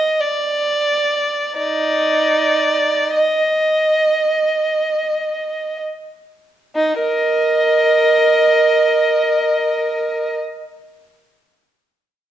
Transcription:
0.00 0.18 D#5 medium
0.20 1.57 D5 medium
1.58 3.10 D#4 soft
1.58 3.11 D5 medium
3.16 5.81 D#5 soft
6.76 7.02 D#4 soft
7.01 10.29 A#4 soft
7.01 10.38 D#5 medium

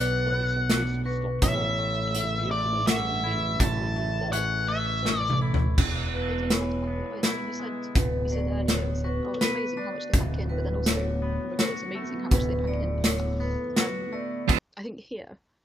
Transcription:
0.00 1.38 B1 medium
0.00 1.06 B2 medium
0.00 1.38 D3 medium
0.00 1.38 F#3 medium
0.00 0.32 B3 soft
0.00 1.38 B3 medium
0.00 0.68 D4 medium
0.00 0.70 F#4 medium
0.00 1.38 F#4 medium
0.00 0.70 B4 medium
0.00 1.38 B4 medium
0.00 1.01 F#5 medium
0.33 1.42 B3 medium
0.70 1.42 D4 medium
0.70 snare medium
0.70 closed hi-hat soft
1.06 1.42 F#4 medium
1.06 1.42 B4 medium
1.41 3.56 A1 medium
1.41 3.24 A2 medium
1.41 5.73 C#3 medium
1.41 5.73 E3 medium
1.41 5.73 A3 medium
1.41 5.73 E4 medium
1.41 3.58 A4 medium
1.41 2.15 C#5 medium
1.41 2.51 E5 medium
1.41 kick medium
1.41 closed hi-hat medium
1.78 2.50 A3 soft
2.15 2.87 E5 medium
2.15 closed hi-hat soft
2.51 3.95 A3 medium
2.51 2.87 D5 medium
2.87 4.31 C#4 medium
2.87 3.62 E5 medium
2.87 3.24 F#5 medium
2.87 snare medium
2.87 closed hi-hat soft
3.24 5.05 E4 medium
3.24 3.95 E5 medium
3.60 5.74 A1 medium
3.60 5.42 A2 medium
3.60 5.75 B4 medium
3.60 4.32 A5 medium
3.60 kick medium
3.60 closed hi-hat soft
3.96 4.68 A3 medium
3.96 4.33 E5 medium
4.32 5.04 C#4 medium
4.32 5.05 A4 medium
4.32 4.66 F#5 medium
4.32 closed hi-hat soft
4.68 5.78 A3 medium
4.68 5.19 E5 medium
5.05 5.78 C#4 medium
5.05 snare soft
5.19 5.37 D5 medium
5.30 mid tom medium
5.42 5.78 E4 medium
5.42 5.78 A4 medium
5.54 floor tom medium
5.78 7.01 E1 medium
5.78 7.59 E2 medium
5.78 14.59 D3 medium
5.78 7.93 G#3 medium
5.78 7.94 B3 medium
5.78 7.94 E4 medium
5.78 7.93 B4 medium
5.78 kick medium
5.78 crash medium
6.14 7.94 B2 soft
6.14 6.50 B4 medium
6.50 7.95 E3 medium
6.50 7.23 C#5 medium
6.50 snare medium
6.50 closed hi-hat medium
6.87 8.68 B3 medium
7.23 7.96 E4 medium
7.23 snare medium
7.23 closed hi-hat soft
7.59 7.96 G#3 medium
7.95 9.19 D1 medium
7.95 9.77 B2 medium
7.95 14.45 A3 medium
7.95 10.11 B3 medium
7.95 14.45 F#4 medium
7.95 8.32 B4 medium
7.95 12.27 B4 medium
7.95 kick medium
7.95 closed hi-hat medium
8.32 10.50 F#3 medium
8.32 8.68 D5 medium
8.68 10.53 B3 medium
8.68 9.04 C#5 medium
8.68 snare medium
8.68 closed hi-hat soft
9.04 11.22 F#4 medium
9.04 9.77 B4 medium
9.41 10.53 B4 medium
9.41 snare medium
9.41 closed hi-hat soft
9.77 11.95 D4 medium
9.77 10.13 D5 medium
10.13 11.37 D1 medium
10.13 11.95 D2 medium
10.13 14.45 B3 medium
10.13 kick loud
10.13 closed hi-hat medium
10.49 12.31 A2 soft
10.49 10.86 B4 medium
10.86 12.68 D3 medium
10.86 11.58 C#5 medium
10.86 snare medium
10.86 closed hi-hat medium
11.22 13.40 B3 medium
11.59 13.40 F#4 medium
11.59 snare medium
11.59 closed hi-hat medium
11.95 13.76 A3 medium
12.31 13.54 D1 medium
12.31 14.13 D2 medium
12.31 14.47 A4 medium
12.31 12.67 B4 medium
12.31 kick loud
12.31 closed hi-hat medium
12.67 14.49 A2 soft
12.67 13.04 D5 medium
13.04 14.49 D3 medium
13.04 13.40 C#5 medium
13.04 snare medium
13.04 closed hi-hat medium
13.40 14.59 B3 medium
13.40 14.13 B4 medium
13.76 14.49 F#4 medium
13.76 snare medium
13.76 closed hi-hat soft
14.12 14.49 A3 medium
14.12 14.49 D5 medium
14.48 14.59 E1 medium
14.48 14.59 E2 medium
14.48 14.59 B2 medium
14.48 14.59 E3 medium
14.48 14.59 G#3 medium
14.48 14.59 B3 medium
14.48 14.59 E4 medium
14.48 kick loud
14.48 closed hi-hat medium

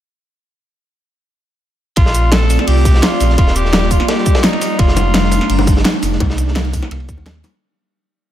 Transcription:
1.96 2.57 A#1 medium
1.96 3.37 A3 medium
1.96 3.37 C4 medium
1.96 4.76 F4 medium
1.96 2.34 F4 loud
1.96 4.76 D5 medium
1.96 kick loud
1.96 closed hi-hat loud
1.96 ride medium
2.06 snare medium
2.15 closed hi-hat medium
2.15 ride medium
2.15 cabasa medium
2.32 2.60 A4 loud
2.32 snare loud
2.32 closed hi-hat medium
2.32 ride loud
2.41 snare soft
2.50 open hi-hat medium
2.50 ride medium
2.50 cabasa medium
2.59 2.69 A4 medium
2.59 snare medium
2.59 closed hi-hat soft
2.67 3.01 C2 medium
2.67 3.04 G4 loud
2.67 closed hi-hat loud
2.67 open hi-hat medium
2.85 kick loud
2.85 closed hi-hat medium
2.85 ride medium
2.85 cabasa medium
2.94 snare medium
3.03 3.38 F4 loud
3.03 snare loud
3.03 closed hi-hat loud
3.03 ride medium
3.20 3.36 A#1 loud
3.20 snare soft
3.20 open hi-hat medium
3.20 ride medium
3.20 cabasa medium
3.30 snare soft
3.38 3.99 D#1 loud
3.38 4.78 G3 medium
3.38 4.78 A#3 medium
3.38 3.57 F4 loud
3.38 kick loud
3.38 closed hi-hat loud
3.38 ride medium
3.47 snare medium
3.56 3.92 G4 loud
3.56 closed hi-hat medium
3.56 ride medium
3.56 cabasa medium
3.65 snare soft
3.73 snare loud
3.73 closed hi-hat medium
3.73 ride medium
3.82 snare soft
3.91 4.10 F4 loud
3.91 kick medium
3.91 open hi-hat medium
3.91 ride medium
3.91 cabasa medium
4.00 snare medium
4.00 closed hi-hat soft
4.08 4.45 G4 loud
4.08 snare loud
4.08 closed hi-hat medium
4.08 ride medium
4.18 snare soft
4.26 kick loud
4.26 closed hi-hat medium
4.26 ride medium
4.26 cabasa medium
4.35 snare loud
4.35 ride medium
4.44 4.81 D#4 loud
4.44 snare loud
4.44 snare soft
4.44 closed hi-hat loud
4.53 snare soft
4.53 ride medium
4.61 snare soft
4.61 open hi-hat medium
4.61 ride medium
4.61 cabasa medium
4.79 5.40 F1 loud
4.79 7.59 G3 medium
4.79 6.19 A3 medium
4.79 7.59 D4 medium
4.79 7.59 D#4 medium
4.79 5.85 F4 loud
4.79 kick loud
4.79 closed hi-hat medium
4.79 ride medium
4.88 snare medium
4.96 closed hi-hat medium
4.96 ride medium
4.96 high bongo medium
4.96 cabasa medium
5.14 snare loud
5.14 closed hi-hat medium
5.14 ride loud
5.24 snare soft
5.31 open hi-hat medium
5.31 ride medium
5.31 high bongo medium
5.31 cabasa medium
5.41 snare soft
5.41 closed hi-hat soft
5.50 5.84 G1 medium
5.50 closed hi-hat medium
5.50 open hi-hat medium
5.59 high bongo medium
5.67 kick loud
5.67 closed hi-hat medium
5.67 ride medium
5.67 cabasa medium
5.77 snare medium
5.85 snare loud
5.85 closed hi-hat medium
5.85 ride medium
5.94 high bongo medium
6.03 6.19 F1 loud
6.03 snare soft
6.03 open hi-hat medium
6.03 ride medium
6.03 cabasa medium
6.12 snare soft
6.20 6.81 C2 loud
6.20 7.60 A#3 medium
6.20 kick loud
6.20 closed hi-hat medium
6.20 ride medium
6.20 high bongo medium
6.30 snare medium
6.38 closed hi-hat medium
6.38 ride medium
6.38 cabasa medium
6.48 snare soft
6.55 snare loud
6.55 closed hi-hat medium
6.55 ride medium
6.55 high bongo medium
6.65 snare soft
6.65 closed hi-hat soft
6.73 kick medium
6.73 open hi-hat medium
6.73 ride medium
6.73 cabasa medium
6.82 snare soft
6.82 closed hi-hat soft
6.82 high bongo medium
6.91 7.10 C2 loud
6.91 closed hi-hat medium
6.91 ride loud
7.00 ride soft
7.09 7.43 D#2 medium
7.09 kick loud
7.09 closed hi-hat medium
7.09 ride medium
7.09 cabasa medium
7.18 high bongo medium
7.26 snare loud
7.26 closed hi-hat medium
7.26 ride medium
7.35 snare soft
7.44 snare soft
7.44 open hi-hat medium
7.44 ride medium
7.44 high bongo medium
7.44 cabasa medium

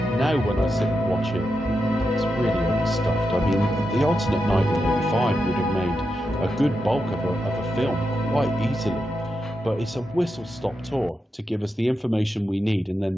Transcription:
0.00 0.53 B1 medium
0.00 0.57 B1 medium
0.00 0.53 B2 medium
0.00 0.53 B3 medium
0.00 0.53 B4 medium
0.00 0.57 B4 soft
0.00 0.53 D#5 medium
0.00 0.57 D#5 soft
0.00 0.17 F#5 medium
0.00 0.17 A5 soft
0.04 taiko high medium
0.21 0.43 B2 medium
0.21 taiko low-mid medium
0.40 taiko low medium
0.57 3.42 A1 medium
0.57 3.38 A1 medium
0.57 3.38 A2 medium
0.57 0.79 A2 medium
0.57 0.82 C3 medium
0.57 0.82 C4 medium
0.57 3.38 C4 medium
0.57 3.43 C4 soft
0.57 6.25 B4 medium
0.57 2.67 E5 medium
0.57 3.38 E5 medium
0.57 3.43 E5 soft
0.57 6.25 B5 soft
0.57 taiko medium
0.94 1.15 A3 medium
1.29 1.50 A3 soft
1.64 1.86 A2 medium
1.64 taiko medium
2.00 2.22 A2 medium
2.00 2.26 C3 medium
2.00 2.26 B4 medium
2.00 taiko medium
2.36 2.57 A3 soft
2.53 taiko medium
2.71 2.92 A2 medium
3.06 3.28 A2 soft
3.06 taiko medium
3.41 6.24 G#1 medium
3.41 6.28 G#1 medium
3.41 3.63 G#2 medium
3.41 6.24 G#2 medium
3.41 3.67 D#3 medium
3.41 3.68 B3 medium
3.41 6.24 B3 medium
3.41 6.28 B4 soft
3.41 6.29 D#5 soft
3.41 6.24 G#5 medium
3.41 taiko medium
3.78 3.99 G#3 soft
4.13 4.35 G#3 soft
4.49 4.70 G#2 medium
4.49 6.60 G#4 soft
4.49 6.60 G#5 soft
4.49 taiko medium
4.84 5.06 G#2 soft
4.84 5.10 D#3 soft
4.84 5.10 B3 medium
4.84 taiko medium
5.21 5.42 G#3 soft
5.37 taiko medium
5.56 5.78 G#2 medium
5.92 6.14 G#2 soft
5.92 taiko medium
6.27 9.19 A1 medium
6.27 9.15 A1 medium
6.27 9.15 A2 soft
6.27 6.50 A2 medium
6.27 6.54 C3 soft
6.27 9.15 C4 soft
6.27 9.19 C4 soft
6.27 6.54 C4 soft
6.27 9.16 B4 medium
6.27 9.15 E5 soft
6.27 9.19 E5 soft
6.27 9.16 B5 soft
6.27 taiko medium
6.65 6.86 A3 soft
7.01 7.22 A3 soft
7.35 7.58 A2 soft
7.35 9.15 E5 soft
7.35 taiko soft
7.73 7.95 A2 soft
7.73 7.98 C3 soft
7.73 7.98 B4 soft
8.09 8.31 A3 soft
8.46 8.68 A2 soft
8.83 9.05 A2 soft
8.83 9.18 G#5 soft
9.20 11.09 B1 medium

